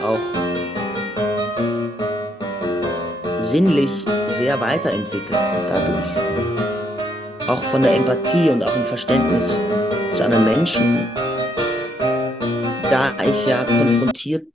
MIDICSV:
0, 0, Header, 1, 2, 480
1, 0, Start_track
1, 0, Key_signature, -4, "minor"
1, 0, Tempo, 832178
1, 197, Time_signature, 6, 3, 24, 8
1, 8139, End_track
2, 0, Start_track
2, 0, Title_t, "Harpsichord"
2, 0, Program_c, 0, 6
2, 0, Note_on_c, 0, 67, 56
2, 0, Note_on_c, 0, 75, 71
2, 75, Note_off_c, 0, 67, 0
2, 79, Note_on_c, 0, 65, 62
2, 177, Note_off_c, 0, 75, 0
2, 194, Note_off_c, 0, 65, 0
2, 195, Note_on_c, 0, 60, 64
2, 197, Note_on_c, 0, 41, 75
2, 197, Note_on_c, 0, 72, 66
2, 313, Note_off_c, 0, 72, 0
2, 317, Note_on_c, 0, 70, 57
2, 345, Note_off_c, 0, 41, 0
2, 433, Note_off_c, 0, 70, 0
2, 436, Note_on_c, 0, 43, 78
2, 437, Note_on_c, 0, 68, 64
2, 549, Note_on_c, 0, 70, 58
2, 552, Note_off_c, 0, 68, 0
2, 584, Note_off_c, 0, 43, 0
2, 668, Note_off_c, 0, 70, 0
2, 672, Note_on_c, 0, 72, 62
2, 673, Note_on_c, 0, 44, 75
2, 790, Note_off_c, 0, 72, 0
2, 792, Note_on_c, 0, 75, 59
2, 822, Note_off_c, 0, 44, 0
2, 904, Note_on_c, 0, 73, 64
2, 905, Note_on_c, 0, 46, 76
2, 909, Note_off_c, 0, 75, 0
2, 1057, Note_off_c, 0, 46, 0
2, 1150, Note_on_c, 0, 44, 69
2, 1300, Note_off_c, 0, 44, 0
2, 1389, Note_on_c, 0, 43, 70
2, 1507, Note_off_c, 0, 43, 0
2, 1507, Note_on_c, 0, 41, 77
2, 1606, Note_off_c, 0, 73, 0
2, 1626, Note_off_c, 0, 41, 0
2, 1630, Note_on_c, 0, 40, 82
2, 1630, Note_on_c, 0, 72, 73
2, 1779, Note_off_c, 0, 40, 0
2, 1870, Note_on_c, 0, 41, 83
2, 2019, Note_off_c, 0, 41, 0
2, 2109, Note_on_c, 0, 43, 83
2, 2259, Note_off_c, 0, 43, 0
2, 2328, Note_off_c, 0, 60, 0
2, 2329, Note_off_c, 0, 72, 0
2, 2345, Note_on_c, 0, 65, 70
2, 2347, Note_on_c, 0, 68, 62
2, 2348, Note_on_c, 0, 44, 81
2, 2466, Note_off_c, 0, 68, 0
2, 2473, Note_on_c, 0, 70, 68
2, 2589, Note_off_c, 0, 70, 0
2, 2590, Note_on_c, 0, 72, 67
2, 2708, Note_off_c, 0, 72, 0
2, 2709, Note_on_c, 0, 73, 68
2, 2828, Note_off_c, 0, 73, 0
2, 2834, Note_on_c, 0, 72, 66
2, 2950, Note_off_c, 0, 72, 0
2, 2953, Note_on_c, 0, 70, 69
2, 3049, Note_off_c, 0, 65, 0
2, 3050, Note_off_c, 0, 44, 0
2, 3068, Note_on_c, 0, 43, 75
2, 3068, Note_on_c, 0, 63, 73
2, 3069, Note_on_c, 0, 60, 85
2, 3070, Note_off_c, 0, 70, 0
2, 3186, Note_on_c, 0, 41, 69
2, 3188, Note_off_c, 0, 43, 0
2, 3220, Note_off_c, 0, 60, 0
2, 3307, Note_off_c, 0, 41, 0
2, 3313, Note_on_c, 0, 39, 72
2, 3314, Note_on_c, 0, 62, 85
2, 3428, Note_on_c, 0, 41, 67
2, 3431, Note_off_c, 0, 39, 0
2, 3464, Note_off_c, 0, 62, 0
2, 3546, Note_off_c, 0, 63, 0
2, 3548, Note_off_c, 0, 41, 0
2, 3553, Note_on_c, 0, 63, 89
2, 3554, Note_on_c, 0, 43, 74
2, 3669, Note_on_c, 0, 46, 69
2, 3671, Note_off_c, 0, 43, 0
2, 3702, Note_off_c, 0, 63, 0
2, 3788, Note_off_c, 0, 46, 0
2, 3790, Note_on_c, 0, 65, 87
2, 3791, Note_on_c, 0, 44, 71
2, 4028, Note_on_c, 0, 63, 84
2, 4179, Note_off_c, 0, 63, 0
2, 4268, Note_on_c, 0, 62, 81
2, 4388, Note_off_c, 0, 62, 0
2, 4394, Note_on_c, 0, 60, 85
2, 4492, Note_off_c, 0, 44, 0
2, 4494, Note_off_c, 0, 65, 0
2, 4511, Note_off_c, 0, 60, 0
2, 4511, Note_on_c, 0, 59, 91
2, 4513, Note_on_c, 0, 43, 75
2, 4514, Note_on_c, 0, 67, 76
2, 4662, Note_off_c, 0, 59, 0
2, 4664, Note_off_c, 0, 67, 0
2, 4754, Note_on_c, 0, 60, 90
2, 4757, Note_on_c, 0, 63, 75
2, 4904, Note_off_c, 0, 60, 0
2, 4906, Note_off_c, 0, 63, 0
2, 4997, Note_on_c, 0, 62, 88
2, 4997, Note_on_c, 0, 65, 70
2, 5146, Note_off_c, 0, 62, 0
2, 5146, Note_off_c, 0, 65, 0
2, 5213, Note_off_c, 0, 43, 0
2, 5238, Note_on_c, 0, 63, 82
2, 5238, Note_on_c, 0, 67, 69
2, 5240, Note_on_c, 0, 39, 67
2, 5355, Note_off_c, 0, 39, 0
2, 5355, Note_on_c, 0, 41, 65
2, 5387, Note_off_c, 0, 67, 0
2, 5472, Note_off_c, 0, 41, 0
2, 5474, Note_on_c, 0, 68, 69
2, 5475, Note_on_c, 0, 43, 61
2, 5593, Note_off_c, 0, 43, 0
2, 5595, Note_on_c, 0, 44, 63
2, 5625, Note_off_c, 0, 68, 0
2, 5714, Note_off_c, 0, 44, 0
2, 5715, Note_on_c, 0, 43, 64
2, 5715, Note_on_c, 0, 70, 68
2, 5834, Note_off_c, 0, 43, 0
2, 5836, Note_on_c, 0, 41, 70
2, 5866, Note_off_c, 0, 70, 0
2, 5939, Note_off_c, 0, 63, 0
2, 5953, Note_on_c, 0, 72, 61
2, 5954, Note_on_c, 0, 60, 67
2, 5954, Note_on_c, 0, 75, 61
2, 5955, Note_off_c, 0, 41, 0
2, 5957, Note_on_c, 0, 44, 58
2, 6074, Note_off_c, 0, 75, 0
2, 6076, Note_on_c, 0, 77, 54
2, 6105, Note_off_c, 0, 60, 0
2, 6107, Note_off_c, 0, 44, 0
2, 6195, Note_off_c, 0, 77, 0
2, 6196, Note_on_c, 0, 46, 58
2, 6196, Note_on_c, 0, 62, 68
2, 6196, Note_on_c, 0, 79, 60
2, 6315, Note_off_c, 0, 79, 0
2, 6316, Note_on_c, 0, 80, 53
2, 6346, Note_off_c, 0, 46, 0
2, 6347, Note_off_c, 0, 62, 0
2, 6434, Note_off_c, 0, 80, 0
2, 6436, Note_on_c, 0, 63, 63
2, 6437, Note_on_c, 0, 77, 60
2, 6438, Note_on_c, 0, 48, 58
2, 6555, Note_off_c, 0, 77, 0
2, 6563, Note_on_c, 0, 75, 57
2, 6586, Note_off_c, 0, 63, 0
2, 6588, Note_off_c, 0, 48, 0
2, 6655, Note_off_c, 0, 72, 0
2, 6674, Note_on_c, 0, 70, 55
2, 6675, Note_on_c, 0, 50, 58
2, 6675, Note_on_c, 0, 65, 63
2, 6676, Note_on_c, 0, 74, 53
2, 6678, Note_off_c, 0, 75, 0
2, 6826, Note_off_c, 0, 50, 0
2, 6826, Note_off_c, 0, 65, 0
2, 6921, Note_on_c, 0, 48, 58
2, 6921, Note_on_c, 0, 63, 65
2, 7069, Note_off_c, 0, 48, 0
2, 7069, Note_off_c, 0, 63, 0
2, 7156, Note_on_c, 0, 62, 60
2, 7157, Note_on_c, 0, 46, 57
2, 7274, Note_off_c, 0, 62, 0
2, 7287, Note_on_c, 0, 60, 64
2, 7306, Note_off_c, 0, 46, 0
2, 7374, Note_off_c, 0, 70, 0
2, 7375, Note_off_c, 0, 74, 0
2, 7399, Note_off_c, 0, 60, 0
2, 7403, Note_on_c, 0, 70, 60
2, 7404, Note_on_c, 0, 63, 65
2, 7404, Note_on_c, 0, 67, 66
2, 7405, Note_on_c, 0, 43, 68
2, 7550, Note_off_c, 0, 70, 0
2, 7551, Note_off_c, 0, 43, 0
2, 7641, Note_on_c, 0, 44, 70
2, 7641, Note_on_c, 0, 72, 61
2, 7749, Note_off_c, 0, 63, 0
2, 7758, Note_on_c, 0, 62, 61
2, 7788, Note_off_c, 0, 44, 0
2, 7789, Note_off_c, 0, 72, 0
2, 7874, Note_off_c, 0, 62, 0
2, 7885, Note_on_c, 0, 46, 65
2, 7886, Note_on_c, 0, 60, 62
2, 7888, Note_on_c, 0, 74, 60
2, 7998, Note_off_c, 0, 60, 0
2, 8001, Note_on_c, 0, 58, 64
2, 8031, Note_off_c, 0, 46, 0
2, 8033, Note_off_c, 0, 74, 0
2, 8097, Note_off_c, 0, 67, 0
2, 8115, Note_off_c, 0, 58, 0
2, 8118, Note_on_c, 0, 56, 61
2, 8118, Note_on_c, 0, 68, 65
2, 8118, Note_on_c, 0, 72, 61
2, 8119, Note_on_c, 0, 48, 70
2, 8139, Note_off_c, 0, 48, 0
2, 8139, Note_off_c, 0, 56, 0
2, 8139, Note_off_c, 0, 68, 0
2, 8139, Note_off_c, 0, 72, 0
2, 8139, End_track
0, 0, End_of_file